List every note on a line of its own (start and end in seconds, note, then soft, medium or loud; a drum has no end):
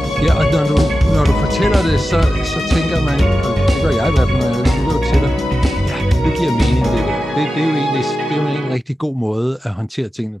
0.00 1.23 C#3 medium
0.00 0.96 F3 medium
0.00 0.96 G#3 medium
0.00 1.24 G#3 medium
0.00 0.96 A#3 medium
0.00 1.23 A#3 medium
0.00 1.00 C#4 medium
0.00 1.23 F4 medium
0.00 1.21 C#5 medium
0.00 1.21 C#6 medium
0.00 muted clean electric guitar stroke soft
0.00 open hi-hat medium
0.04 low conga medium
0.16 0.25 G#1 medium
0.16 0.26 F4 medium
0.16 0.27 G#4 medium
0.16 0.27 C#5 medium
0.16 closed hi-hat soft
0.28 0.46 G#1 loud
0.28 muted clean electric guitar stroke soft
0.28 kick loud
0.28 closed hi-hat medium
0.28 high conga medium
0.40 0.50 F4 medium
0.40 0.51 G#4 medium
0.40 0.51 C#5 medium
0.40 closed hi-hat soft
0.51 muted clean electric guitar stroke soft
0.51 closed hi-hat medium
0.64 muted clean electric guitar stroke soft
0.64 snare soft
0.64 closed hi-hat soft
0.64 high conga medium
0.76 0.95 A#1 medium
0.76 muted clean electric guitar stroke soft
0.76 kick loud
0.76 snare loud
0.76 tambourine loud
0.90 1.00 F4 medium
0.90 1.00 G#4 medium
0.90 1.00 C#5 medium
0.90 muted conga soft
0.90 high conga medium
1.01 1.19 G1 medium
1.01 muted clean electric guitar stroke soft
1.01 kick loud
1.01 open hi-hat medium
1.01 low conga medium
1.14 muted clean electric guitar stroke medium
1.14 closed hi-hat medium
1.24 1.43 G#1 loud
1.24 3.18 D#3 medium
1.24 3.15 F#3 medium
1.24 3.16 G#3 medium
1.24 3.18 G#3 medium
1.24 3.16 B3 medium
1.24 3.18 B3 medium
1.24 3.17 D#4 medium
1.24 1.47 F#4 medium
1.24 3.18 F#4 medium
1.24 1.47 B4 medium
1.24 2.20 B4 medium
1.24 1.48 D#5 medium
1.24 2.20 B5 medium
1.24 kick loud
1.24 closed hi-hat medium
1.24 muted conga soft
1.39 closed hi-hat soft
1.39 muted conga soft
1.49 muted clean electric guitar stroke soft
1.49 closed hi-hat medium
1.49 high conga medium
1.62 1.71 G#1 loud
1.62 1.72 F#4 medium
1.62 1.73 B4 medium
1.62 1.74 F5 medium
1.62 closed hi-hat soft
1.73 1.91 F#4 medium
1.73 1.86 B4 medium
1.73 1.85 D#5 loud
1.73 kick loud
1.73 snare loud
1.73 tambourine loud
1.73 high conga medium
1.86 1.95 F#1 loud
1.86 muted clean electric guitar stroke soft
1.86 muted conga soft
1.98 muted clean electric guitar stroke soft
1.98 closed hi-hat medium
1.98 low conga medium
2.10 2.23 F#1 medium
2.10 2.21 F#4 medium
2.10 2.21 B4 medium
2.10 2.21 D#5 medium
2.10 closed hi-hat soft
2.22 2.41 G#1 loud
2.22 3.18 D#5 medium
2.22 3.17 D#6 medium
2.22 muted clean electric guitar stroke soft
2.22 kick loud
2.22 closed hi-hat medium
2.22 muted conga soft
2.35 2.46 F#4 medium
2.35 2.46 B4 medium
2.35 2.47 D#5 medium
2.35 muted conga soft
2.47 muted clean electric guitar stroke soft
2.47 closed hi-hat medium
2.60 muted clean electric guitar stroke soft
2.60 closed hi-hat soft
2.60 high conga medium
2.70 2.88 F#4 medium
2.70 2.84 B4 medium
2.70 2.82 D#5 medium
2.70 kick loud
2.70 snare loud
2.70 tambourine loud
2.84 muted clean electric guitar stroke soft
2.84 high conga medium
2.95 3.13 B1 loud
2.95 muted clean electric guitar stroke soft
2.95 closed hi-hat medium
2.95 low conga medium
3.08 3.19 F#4 medium
3.08 3.20 B4 medium
3.08 3.20 D#5 medium
3.08 closed hi-hat medium
3.18 3.37 F#1 loud
3.18 6.80 C#3 medium
3.18 6.80 F#3 medium
3.18 4.38 G#3 medium
3.18 5.11 A#3 medium
3.18 4.38 A#3 medium
3.18 4.39 C#4 medium
3.18 5.12 F4 medium
3.18 3.42 F4 medium
3.18 4.39 F4 medium
3.18 3.42 A#4 loud
3.18 4.63 C#5 medium
3.18 3.42 C#5 loud
3.18 4.62 C#6 medium
3.18 kick loud
3.18 closed hi-hat medium
3.18 muted conga soft
3.32 closed hi-hat soft
3.32 muted conga soft
3.43 muted clean electric guitar stroke soft
3.43 closed hi-hat medium
3.43 high conga medium
3.56 3.65 F#1 loud
3.56 3.66 F4 medium
3.56 3.67 A#4 medium
3.56 3.68 D#5 medium
3.56 closed hi-hat soft
3.68 3.85 F4 medium
3.68 3.80 A#4 loud
3.68 3.79 C#5 medium
3.68 kick loud
3.68 snare loud
3.68 tambourine loud
3.68 muted conga soft
3.68 high conga medium
3.80 3.89 F1 loud
3.80 muted clean electric guitar stroke medium
3.80 closed hi-hat soft
3.92 muted clean electric guitar stroke soft
3.92 closed hi-hat medium
3.92 low conga medium
4.04 4.14 F1 medium
4.04 4.15 F4 soft
4.04 4.15 A#4 medium
4.04 4.15 C#5 medium
4.04 closed hi-hat soft
4.16 4.35 F#1 loud
4.16 muted clean electric guitar stroke soft
4.16 kick loud
4.16 closed hi-hat medium
4.28 4.39 F4 medium
4.28 4.40 A#4 medium
4.28 4.40 C#5 medium
4.28 muted conga soft
4.40 5.13 G#3 medium
4.40 5.14 A#3 medium
4.40 5.13 C#4 medium
4.40 5.14 G#4 medium
4.40 muted clean electric guitar stroke soft
4.40 closed hi-hat medium
4.53 muted clean electric guitar stroke soft
4.53 closed hi-hat medium
4.53 high conga medium
4.64 4.83 G#1 medium
4.64 4.85 F4 medium
4.64 4.77 A#4 medium
4.64 5.13 A#4 medium
4.64 4.76 C#5 medium
4.64 5.12 A#5 medium
4.64 kick loud
4.64 snare loud
4.64 tambourine medium
4.78 muted clean electric guitar stroke medium
4.78 closed hi-hat soft
4.78 high conga medium
4.89 5.14 A#1 loud
4.89 muted clean electric guitar stroke soft
4.89 closed hi-hat medium
4.89 low conga medium
5.02 5.13 F4 medium
5.02 5.13 A#4 medium
5.02 5.13 C#5 medium
5.02 closed hi-hat soft
5.12 5.32 B1 loud
5.12 8.76 B2 medium
5.12 6.80 F#3 medium
5.12 6.80 B3 medium
5.12 6.81 C#4 medium
5.12 6.82 D#4 medium
5.12 5.36 D#4 medium
5.12 6.81 D#4 medium
5.12 5.36 F#4 loud
5.12 6.09 B4 medium
5.12 5.36 C#5 loud
5.12 6.09 B5 medium
5.12 kick loud
5.12 closed hi-hat medium
5.12 muted conga soft
5.27 closed hi-hat soft
5.38 muted clean electric guitar stroke soft
5.38 closed hi-hat medium
5.38 high conga medium
5.51 5.60 B1 loud
5.51 5.62 D#4 medium
5.51 5.62 F#4 medium
5.51 5.63 D#5 medium
5.51 closed hi-hat soft
5.62 5.80 D#4 medium
5.62 5.76 F#4 medium
5.62 5.75 C#5 medium
5.62 kick loud
5.62 snare loud
5.62 tambourine loud
5.62 high conga medium
5.76 5.84 F#1 medium
5.76 muted clean electric guitar stroke soft
5.76 closed hi-hat soft
5.87 muted clean electric guitar stroke soft
5.87 closed hi-hat medium
5.87 low conga medium
6.00 6.09 F#1 medium
6.00 6.10 D#4 medium
6.00 6.10 F#4 medium
6.00 6.11 C#5 medium
6.00 closed hi-hat soft
6.11 6.29 B1 medium
6.11 6.83 A#4 medium
6.11 6.83 A#5 medium
6.11 muted clean electric guitar stroke soft
6.11 kick loud
6.11 closed hi-hat medium
6.11 muted conga soft
6.24 6.34 D#4 medium
6.24 6.35 F#4 medium
6.24 6.35 C#5 medium
6.36 muted clean electric guitar stroke soft
6.36 closed hi-hat medium
6.48 muted clean electric guitar stroke medium
6.48 closed hi-hat soft
6.48 high conga medium
6.59 6.78 C#2 loud
6.59 6.77 D#4 medium
6.59 6.72 F#4 medium
6.59 6.71 C#5 medium
6.59 kick loud
6.59 snare loud
6.59 tambourine loud
6.72 muted clean electric guitar stroke medium
6.72 closed hi-hat soft
6.72 muted conga soft
6.72 high conga medium
6.81 7.02 G#1 medium
6.81 8.76 D#3 medium
6.81 8.73 F#3 medium
6.81 8.76 G#3 medium
6.81 8.74 A#3 medium
6.81 8.74 B3 medium
6.81 8.75 D#4 medium
6.81 8.76 F#4 medium
6.81 8.76 G#4 medium
6.81 8.76 G#5 medium
6.81 muted clean electric guitar stroke soft
6.81 closed hi-hat medium
6.81 low conga medium
6.97 7.07 F#4 medium
6.97 7.08 B4 medium
6.97 7.08 D#5 medium
6.97 closed hi-hat soft
7.08 7.31 F#4 medium
7.08 7.31 B4 medium
7.08 7.31 D#5 loud
7.32 muted clean electric guitar stroke soft
7.45 7.55 F#4 medium
7.45 7.56 B4 medium
7.45 7.57 F5 medium
7.56 7.74 F#4 medium
7.56 7.70 B4 medium
7.56 7.69 D#5 loud
7.70 muted clean electric guitar stroke soft
7.81 muted clean electric guitar stroke soft
7.94 8.05 F#4 soft
7.94 8.05 B4 medium
7.94 8.05 D#5 medium
8.06 muted clean electric guitar stroke soft
8.19 8.28 F#4 medium
8.19 8.29 B4 medium
8.19 8.30 D#5 medium
8.30 8.47 F#4 loud
8.30 8.43 B4 medium
8.30 8.42 D#5 medium
8.43 muted clean electric guitar stroke soft
8.54 8.71 F#4 medium
8.54 8.66 B4 medium
8.54 8.66 D#5 medium
8.67 muted clean electric guitar stroke soft